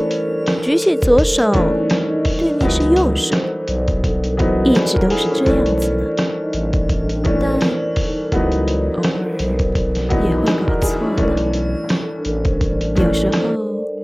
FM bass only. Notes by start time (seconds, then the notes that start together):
2.61 C#2
3.69 B1
5.47 B1
6.54 A1
8.33 C#2
9.40 B1
11.18 B1
12.26 A1